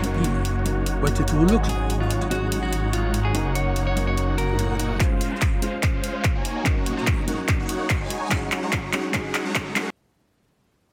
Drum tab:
HH |xxxxxxxx|xxxxxxxx|xxxxxxxx|xxxxxxxx|
CP |--------|--------|--------|x-x-x-x-|
BD |--------|--------|--------|o-o-o-o-|

HH |xxxxxxxx|xxxxxxxx|
CP |x-x-x-x-|xxxxxxxx|
BD |o-o-o-o-|o-o-o-o-|